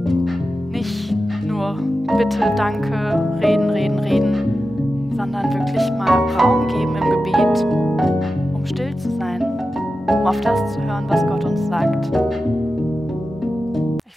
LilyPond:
<<
  \new Staff \with { instrumentName = "Felt piano" } { \time 6/8 \key aes \lydian \tempo 4. = 60 << { <d' f' bes'>2 r4 | \key cis \dorian <ais' cis'' e'' ais''>8 <gis' e'' gis''>4 <e' e''>8 <dis' gis' dis''>4 | <cis' fis' ais' cis''>2~ <cis' fis' ais' cis''>8 r8 | <cis'' fis'' ais'' cis'''>8 <b' fis'' b''>4 <ais' ais''>8 <gis' dis'' gis''>4 |
<fis' ais' cis'' fis''>2~ <fis' ais' cis'' fis''>8 r8 | <gis' cis'' e'' gis''>8 <ais' e'' ais''>4 <gis' e'' gis''>4 <e' e''>8 | <fis' ais' dis'' fis''>2~ <fis' ais' dis'' fis''>8 r8 | } \\ { r2. | r2. | r2 gis''16 fis''16 e''8 | r2. |
r2 e''16 fis''16 ais''8 | r2. | r2. | } >> }
  \new Staff \with { instrumentName = "Felt piano" } { \clef bass \time 6/8 \key aes \lydian f,8 c8 aes8 aes,8 ees8 c'8 | \key cis \dorian cis,8 gis,8 cis8 e8 gis8 cis8 | cis,8 ais,8 cis8 ais8 cis8 ais8 | dis,8 ais,8 dis8 fis8 ais8 dis8 |
fis,8 cis8 fis8 ais8 cis'8 fis8 | cis,8 gis,8 cis8 e8 gis8 cis8 | dis,8 ais,8 dis8 fis8 ais8 dis8 | }
>>